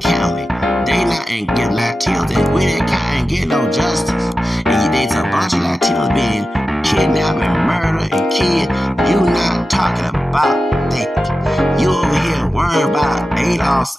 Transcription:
0.04 A#1 G#3 C4 D4 F4
0.49 A#1
0.62 C2 G#3 C4 D4 F4
0.91 A#1
1.48 A#1 G#3 C4 D4 F4
1.77 A#2 F5
2.06 A#1 G5
2.22 G1
2.35 F#1 A#3 C#4 D#4 G#4
2.80 A#1
2.92 A#1
3.21 F#1
3.50 A#3 C#4 D#4 A#4
3.79 A#1
4.08 A#1
4.37 A#1
4.65 D#2 A#3 D4 F4 F#4
4.73 G4
5.10 D#2
5.23 G2
5.52 F2
5.81 A#3 D4 F4 G4
6.10 C2
6.55 C2
6.68 D2
6.84 D#2
6.96 G#1 C4 D#4 F4 A#4
7.41 A#1
7.54 A#1
7.83 G#1
8.11 C4 D#4 F4 A#4
8.40 C2
8.69 C2
8.98 A#1 C4 D#4 F4 G#4
9.27 A#1
9.72 C2
9.85 A#1
10.14 F1
10.42 C4 D4 F4 G#4
10.49 D#4
10.72 F1
11.00 A#4 D#5
11.16 G#1 C5 F5
11.29 F1
11.45 G1 A#4 D#5
11.58 F#1 C#4 D#4 G#4 A#4
12.03 A#1
12.15 A#1
12.44 F#1
12.73 C#4 D#4 G#4 A#4
13.02 A#1
13.31 A#1
13.60 A#1

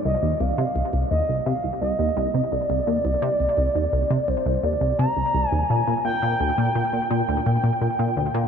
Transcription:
0.05 C2 D#5
0.23 D#2
0.40 C2 F5
0.58 C3
0.76 C2
0.93 C2
1.11 D#2 D#5
1.29 C2
1.46 C3 F5
1.64 C2
1.81 C2 D#5
1.99 D#2
2.17 C2
2.34 C3
2.51 C2 D5
2.70 C2
2.87 D#2
3.05 C2
3.22 C3
3.40 C2
3.57 C2
3.75 D#2
3.93 C2
4.10 C3
4.28 C2 C5
4.46 C2
4.63 D#2 D5
4.81 C2
4.99 C3 A#5
5.17 C2
5.34 C2
5.49 D#2 G#5
5.69 A#2 G#5
5.87 A#2
6.05 A#2 G5
6.22 A#2
6.40 D2
6.58 A#2
6.75 A#2
6.93 A#2
7.10 A#2 G5
7.29 D2
7.46 A#2
7.64 A#2
7.81 A#2
7.99 A#2
8.17 D2
8.34 A#2

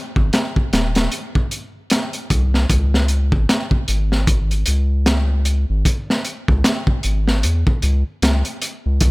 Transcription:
0.16 G#1, kick
0.33 snare, closed hi-hat
0.56 kick
0.73 D#1, snare, closed hi-hat
0.95 snare, closed hi-hat
1.12 closed hi-hat
1.35 kick
1.51 closed hi-hat
1.90 snare, closed hi-hat
2.13 closed hi-hat
2.30 C2, kick, closed hi-hat
2.54 snare
2.70 C#2, kick, closed hi-hat
2.94 snare
3.08 closed hi-hat
3.32 G#1, kick
3.49 snare, closed hi-hat
3.71 kick
3.88 G#1, closed hi-hat
4.12 snare
4.27 kick, closed hi-hat
4.51 closed hi-hat
4.66 C#2, closed hi-hat
5.06 snare, closed hi-hat
5.45 closed hi-hat
5.70 G#1
5.85 kick, closed hi-hat
6.10 snare
6.25 closed hi-hat
6.48 C#2, kick
6.64 snare, closed hi-hat
6.87 kick
7.03 G#1, closed hi-hat
7.28 snare
7.43 E2, closed hi-hat
7.67 kick
7.82 C#2, closed hi-hat
8.22 C#2, snare, closed hi-hat
8.45 closed hi-hat
8.62 closed hi-hat
8.86 C#2
9.01 C#2, kick, closed hi-hat

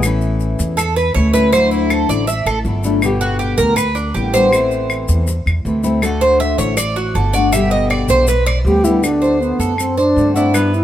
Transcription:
Already playing: A1
0.02 E3 A3 C#4 E4, claves, maracas
0.21 maracas
0.40 maracas
0.59 E2, maracas
0.77 A4, muted nylon-string guitar stroke, claves, maracas
0.96 B4, maracas
1.14 D2 E3 A3 C#4 E4 C#5, maracas
1.33 A3 C#4 E4 B4, maracas
1.52 D3 F#3 A3 D4 E4 C5, claves, maracas
1.71 E4, maracas
1.90 A4, claves, maracas
2.09 A1 D5, maracas
2.27 E5, muted nylon-string guitar stroke, maracas
2.46 A1 A4, claves, maracas
2.65 G1 F#3 A3 D4 E4, maracas
2.84 F#3 A3 D4 E4, maracas
3.02 B2 D3 G3 B3 G4, claves, maracas
3.21 F#4, maracas
3.39 G4, maracas
3.58 D2 A#4, maracas
3.76 B4, muted nylon-string guitar stroke, claves, maracas
3.95 D4, maracas
4.14 A1 D3 G3 B3 G4, maracas
4.34 D3 G3 B3 G4 C5, maracas
4.51 E3 A3 C4 E4, claves, maracas
4.71 maracas
4.90 claves, maracas
5.08 E2, maracas
5.27 muted nylon-string guitar stroke, maracas
5.46 E2, claves, maracas
5.65 D2 E3 A3 C4 E4, maracas
5.83 A3 C4 E4, maracas
6.01 D3 A3 D4 F#4 A4, claves, maracas
6.21 C5, maracas
6.40 E5, maracas
6.58 A1 C#5, maracas
6.77 D5, muted nylon-string guitar stroke, claves, maracas
6.96 F#4, maracas
7.15 G1 D3 A3 D4 F#4 A4, maracas
7.33 A3 D4 F#4 D5, maracas
7.52 B2 D3 G3 B3 G4 E5, claves, maracas
7.71 D#5, maracas
7.90 D5, claves, maracas
8.09 B1 C5, maracas
8.27 B4, muted nylon-string guitar stroke, maracas
8.46 D5, claves, maracas
8.65 D2 D3 G3 B3 G4, maracas
8.84 D3 G3 B3 E4 G4, maracas
9.02 D3 A3 D4 F#4, claves, maracas
9.22 C5, maracas
9.40 B3, maracas
9.59 F#2 A4, maracas
9.78 C4, muted nylon-string guitar stroke, claves, maracas
9.97 D4 C5, maracas
10.16 G2 D3 A3 C4 F#4, maracas
10.34 A3 C4 D4 E4 F#4, maracas
10.53 G3 B3 E4, claves, maracas
10.74 E4, maracas

